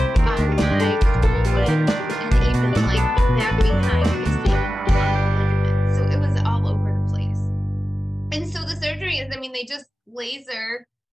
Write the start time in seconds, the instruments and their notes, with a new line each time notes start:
Already playing: clean electric guitar C3 G3 E4 G4 A4 C5
0.14 fingered electric bass D#2, clean electric guitar D#3 A#4, kick, closed hi-hat
0.18 clean electric guitar C4
0.26 clean electric guitar D4 A#4
0.37 fingered electric bass D2, closed hi-hat
0.41 clean electric guitar D4
0.48 clean electric guitar F4 G4
0.58 fingered electric bass D2, clean electric guitar D5, snare, closed hi-hat
0.62 clean electric guitar G4
0.71 fingered electric bass G2
0.80 clean electric guitar G3 A4, snare, closed hi-hat
0.84 clean electric guitar D4
1.01 clean electric guitar A#4, kick, closed hi-hat
1.05 clean electric guitar F4
1.15 fingered electric bass A#1
1.22 clean electric guitar A4, kick, closed hi-hat
1.35 fingered electric bass A#1, clean electric guitar A#4
1.45 clean electric guitar A#2 F4 G4, closed hi-hat
1.57 clean electric guitar D5
1.66 fingered electric bass D#3, clean electric guitar G4 A#4, closed hi-hat
1.87 clean electric guitar D#3 D4 D5, snare, closed hi-hat
2.00 clean electric guitar G4
2.10 clean electric guitar F4 A#4, snare, closed hi-hat
2.31 fingered electric bass B1, clean electric guitar B2 D4 B4, kick, closed hi-hat
2.42 clean electric guitar B4
2.54 fingered electric bass B2, clean electric guitar F#4, closed hi-hat
2.63 clean electric guitar G4
2.73 fingered electric bass A2, clean electric guitar A4 D5, snare, closed hi-hat
2.86 fingered electric bass B1
2.94 clean electric guitar B3 D4 A4, closed hi-hat
3.17 clean electric guitar F#4 B4, kick, closed hi-hat
3.29 fingered electric bass B2
3.37 clean electric guitar A4, snare, closed hi-hat
3.48 fingered electric bass A1, clean electric guitar B4
3.58 clean electric guitar F#3 F#4 A4, kick, closed hi-hat
3.70 fingered electric bass F#2, clean electric guitar D5
3.80 clean electric guitar G4 B4, closed hi-hat
3.92 fingered electric bass E2, clean electric guitar A4
4.01 clean electric guitar B2 C4 D5, closed hi-hat
4.06 snare
4.12 clean electric guitar D4 F#4
4.23 fingered electric bass D2, clean electric guitar F#4 A4, closed hi-hat
4.45 fingered electric bass G1, clean electric guitar G2 G4 B4, kick, snare
4.49 clean electric guitar G3 D4 D5
4.53 clean electric guitar F#4 B4 G5
4.87 fingered electric bass G1, clean electric guitar G2 G3 G4, kick, crash
4.91 clean electric guitar D4 B4 D5
4.96 clean electric guitar F#4 B4 G5
5.09 clean electric guitar D5
5.16 clean electric guitar G5